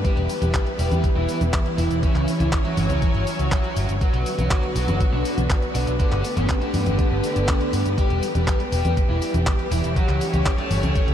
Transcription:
Already playing: B4
0.04 E3 G3 B3 E4 G4, kick, closed hi-hat, cabasa
0.17 E1, closed hi-hat
0.29 open hi-hat, cabasa
0.42 E1 G3 G4, closed hi-hat, high conga, cabasa
0.54 kick, clap, closed hi-hat, cabasa
0.67 closed hi-hat
0.79 E1 G3 G4, open hi-hat, cabasa
0.91 E2, closed hi-hat, high conga, cabasa
1.04 kick, closed hi-hat, cabasa
1.16 E1 E3 E4
1.29 open hi-hat, cabasa
1.41 E1, closed hi-hat, high conga, cabasa
1.53 kick, clap, closed hi-hat, cabasa
1.66 closed hi-hat
1.78 E1 E3 E4, open hi-hat, cabasa
1.91 E1, closed hi-hat, cabasa
2.03 C#3 C#4 C#5, kick, closed hi-hat, cabasa
2.15 C#2, clap, closed hi-hat
2.28 open hi-hat, cabasa
2.40 C#2 E3 E4, closed hi-hat, high conga, cabasa
2.53 kick, clap, closed hi-hat, cabasa
2.65 F#3 F#4, closed hi-hat
2.77 G1, open hi-hat, high conga, cabasa
2.90 C#2, closed hi-hat, high conga, cabasa
3.02 kick, closed hi-hat, cabasa
3.14 G1, closed hi-hat
3.27 open hi-hat, cabasa
3.39 C#2, closed hi-hat, cabasa
3.52 kick, clap, closed hi-hat, cabasa
3.64 closed hi-hat
3.76 G1, open hi-hat, cabasa
3.89 G1, closed hi-hat, cabasa
4.01 D3 F#3 B3 F#4 B4, kick, closed hi-hat, cabasa
4.14 B1, closed hi-hat
4.26 open hi-hat, cabasa
4.38 B1 F#3 F#4, closed hi-hat, high conga, cabasa
4.51 kick, clap, closed hi-hat, cabasa
4.63 closed hi-hat
4.76 B1 F#3 F#4, open hi-hat, cabasa
4.88 F#1, closed hi-hat, high conga, cabasa
5.00 kick, closed hi-hat, cabasa
5.13 B1 D3 D4
5.25 open hi-hat, cabasa
5.38 B1, closed hi-hat, high conga, cabasa
5.50 kick, clap, closed hi-hat, cabasa
5.62 closed hi-hat
5.75 B1 D3 D4, open hi-hat, cabasa
5.87 B1, closed hi-hat, cabasa
6.00 D3 A3 D4 G4, kick, closed hi-hat, cabasa
6.12 G1, clap, closed hi-hat
6.24 open hi-hat, cabasa
6.37 G1 C#3 C#4, closed hi-hat, high conga, cabasa
6.49 kick, clap, closed hi-hat, cabasa
6.62 D3 D4, closed hi-hat
6.74 G2, open hi-hat, high conga, cabasa
6.86 G1, closed hi-hat, high conga, cabasa
6.99 kick, closed hi-hat, cabasa
7.11 G1
7.24 open hi-hat, cabasa
7.36 G1, closed hi-hat, cabasa
7.48 kick, clap, closed hi-hat, cabasa
7.61 closed hi-hat
7.73 G2, open hi-hat, cabasa
7.86 G2, closed hi-hat, cabasa
7.98 E3 G3 G4, kick, closed hi-hat, cabasa
8.10 E1, closed hi-hat
8.23 open hi-hat, cabasa
8.35 E1 G3 G4, closed hi-hat, high conga, cabasa
8.48 kick, clap, closed hi-hat, cabasa
8.60 closed hi-hat
8.72 E1 G3 G4, open hi-hat, cabasa
8.85 E2, closed hi-hat, high conga, cabasa
8.97 kick, closed hi-hat, cabasa
9.09 E1 E3 E4
9.22 open hi-hat, cabasa
9.34 E1, closed hi-hat, high conga, cabasa
9.47 kick, clap, closed hi-hat, cabasa
9.59 closed hi-hat
9.72 E1 E3 E4, open hi-hat, cabasa
9.84 E1, closed hi-hat, cabasa
9.96 F#3 C#4 F#4 C#5, kick, closed hi-hat, cabasa
10.09 C#2, clap, closed hi-hat
10.21 open hi-hat, cabasa
10.33 C#2 G3 G4, closed hi-hat, high conga, cabasa
10.46 kick, clap, closed hi-hat, cabasa
10.58 A3 A4, closed hi-hat
10.71 G1, open hi-hat, high conga, cabasa
10.83 C#2, closed hi-hat, high conga, cabasa
10.95 kick, closed hi-hat, cabasa
11.08 C#2, closed hi-hat

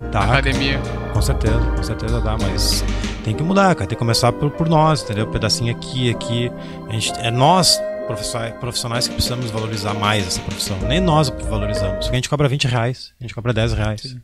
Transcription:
Already playing: A#1 A#2 A#3 D#4 F4 G#4 A#4
0.21 kick, closed hi-hat, tambourine
0.52 A#1 A#2 D3 G#3 A#3 C4 D4 F4 G#4 A#4 D5, snare, closed hi-hat, tambourine
0.84 snare, closed hi-hat, tambourine
1.15 D2, kick, closed hi-hat
1.45 D#2 D#3 F3 G3 A#3 D4 D#4 G4 A#4 C5 D5, kick, closed hi-hat, tambourine
1.77 closed hi-hat
2.08 kick, closed hi-hat, tambourine
2.12 A#4
2.38 G1 A#3 D4 D#4 F#4 G4 A#4 C5, snare, closed hi-hat, tambourine
2.43 D#5
2.47 G4
2.70 F3 G3 D5, snare, closed hi-hat, tambourine
2.88 snare
3.01 D2, snare, closed hi-hat
3.31 D#3 G3 A#3 D#4 G4 A#4 D#5
3.63 A#4
3.93 C5
4.07 B4
4.24 G2 G3 B3 D4 F4 G4 A#4 B4
4.32 B4
4.54 D5
4.88 C5
5.04 B4
5.17 E2 E3 G3 C4 D#4 E4 G4 C5
5.25 E4
6.11 G3 C4 E4 G4 C#5
6.21 D5
7.04 G#3 C4 F4 G#4 C5
7.09 F5
7.39 D#5
7.69 D#5
7.98 G#3 C4 F4 G4 C5
8.07 G#4
8.93 A#2 F3 A#3 C#4 D4 F4 A#4 C#5 D5, snare
9.00 D4 D5
9.11 snare
9.26 C5, snare
9.42 snare
9.56 A#4, snare
9.73 snare
9.80 A4
9.86 A#3 D4 F4 A#4 D#5, snare
9.96 F5
10.04 snare
10.19 snare
10.35 snare
10.51 snare
10.66 snare
10.80 D#2 D#3 G3 A#3 D#4 G4 A#4 D#5, kick, closed hi-hat
10.85 D#5
11.12 C5, closed hi-hat
11.43 D5, kick, closed hi-hat
11.61 D#5
11.73 G1 A#3 D#4 G4 A#4 D#5, cross-stick, closed hi-hat
12.06 cross-stick, closed hi-hat

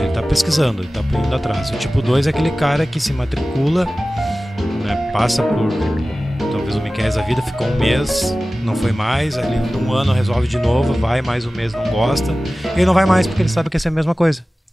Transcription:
Already playing: G4 A#4 E5
0.02 E2
0.22 D4 G4 A#4 D5
0.33 F2, kick, hi-hat pedal, ride
0.52 C4 C5, ride
0.63 D#2, kick, ride
0.82 ride
0.94 C#2, kick, hi-hat pedal, ride
1.13 C4 E4 F4 A4, ride
1.24 D2, kick, ride
1.43 F5
1.54 C2 E5, kick, hi-hat pedal, ride
1.73 D5, snare, ride
1.85 A1
2.04 snare
2.15 F1, kick, hi-hat pedal, ride
2.33 A#3 D4 F4 A4, kick, ride
2.45 G1, kick, ride
2.76 A#1, kick, hi-hat pedal, ride
2.95 ride
3.06 C2, kick, ride
3.36 E2 A#3 D4 E4 G4, kick, hi-hat pedal, ride
3.56 ride
3.67 F2, kick, ride
3.86 A5, snare
3.97 A2 G5, kick, hi-hat pedal, ride
4.17 F5, kick, ride
4.28 G2
4.57 F2 A3 C4 E4 G4, kick, hi-hat pedal, ride
4.68 snare
4.79 snare
4.88 D#2 F4 F5, kick, ride
5.07 muted upright bass stroke
5.17 A#2 F#3 A#3 C#4 F4, kick, hi-hat pedal, ride
5.39 D#4 A#4 C5 D#5
5.47 G#2 D#3 G#3 A#3 C4 D4 G4 A4 D5, mid tom
5.68 snare
5.79 D#2 C4 G4 A4 C5, snare, hi-hat pedal
5.98 kick, crash
6.09 C#2, kick
6.39 C2 F3 G#3 C4 D#4 A#4, kick, hi-hat pedal, ride
6.59 G4, ride
6.68 G#1 F3 G#3 C4 F4 G#4, kick, ride
6.90 C5
7.00 C2 D#5, kick, hi-hat pedal, ride
7.19 G#5, ride
7.30 B1 A5, kick, ride
7.43 F#5
7.54 D#5
7.61 C#2 B4, kick, snare, hi-hat pedal, ride
7.79 F#3 A3 C#4 D#4 A4, kick, ride
7.91 D#2 G#4, ride
8.09 C#5
8.21 F#2 F#3 A3 C#4 F#4, kick, hi-hat pedal, ride
8.41 snare, ride
8.52 A#2, kick, ride
8.70 E3 A3 C4 D4
8.82 G2, kick, hi-hat pedal, ride
9.01 muted upright bass stroke, ride
9.12 F2, kick, ride
9.33 D#5
9.42 A#2 E3 A3 C4 F4 D5, kick, hi-hat pedal, ride
9.62 snare
9.73 A2 G3 A3 C4 D#4, kick, ride
10.04 G2, kick, hi-hat pedal, ride
10.33 D2, kick, ride
10.53 D#5, muted upright bass stroke
10.63 D#2 D5, kick, hi-hat pedal, ride
10.81 F3 A3 A#3 E4, ride
10.94 D2, kick, ride
11.24 G1, kick, hi-hat pedal, ride
11.43 muted upright bass stroke
11.55 A1, kick, ride
11.74 D#5
11.85 A#1 D5, kick, hi-hat pedal, ride
12.03 E3 G3 A#3 D4, ride
12.15 C2, kick, ride
12.45 D2, kick, hi-hat pedal, ride
12.64 E5, snare, ride
12.75 E2
12.95 D5
13.04 G2 E3 G3 A#3 D4, kick, hi-hat pedal, ride
13.25 snare, ride
13.36 A2, kick, ride

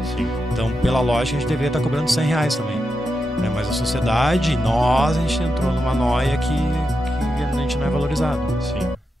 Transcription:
Already playing: B1 B2 B3 D4 F#4 B4
0.03 shaker
0.19 B3, shaker
0.35 high conga, shaker
0.51 B2, shaker
0.67 shaker
0.83 F#3, high conga, shaker
0.99 shaker
1.15 B2, shaker
1.31 shaker
1.46 B2, shaker
1.62 shaker
1.78 B2, shaker
1.94 shaker
2.10 B2, shaker
2.26 shaker
2.42 B1 B2 C#5, shaker
2.58 shaker
2.74 A3
2.90 shaker
3.06 B3 D5, shaker
3.22 shaker
3.38 F#3, high conga, shaker
3.54 shaker
3.70 B3 E5, shaker
3.86 shaker
4.02 B2, shaker
4.17 shaker
4.33 F#3, shaker
4.49 shaker
4.65 B2 F#5, shaker
4.81 high conga, shaker
4.97 A3 D5, shaker
5.13 shaker
5.29 B3
5.45 high conga, shaker
5.61 F#3 E5, shaker
5.77 shaker
5.93 B3, high conga, shaker
6.09 shaker
6.25 B2 F#5, shaker
6.41 shaker
6.57 F#3, shaker
6.73 shaker
6.89 B2, shaker
7.05 shaker
7.21 A3 G#5, shaker
7.37 shaker
7.53 B3 B4, shaker
7.69 shaker
7.85 F#3
8.01 shaker
8.17 B3 C#5, shaker
8.32 shaker
8.48 B2 D5, high conga, shaker
8.64 shaker
8.80 F#3 C#5, shaker

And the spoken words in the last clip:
Sim. Então, pela lógica, a gente deveria estar cobrando 100 reais também. Né? Mas a sociedade, nós, a gente entrou numa noia que, que a gente não é valorizado. Né? Sim.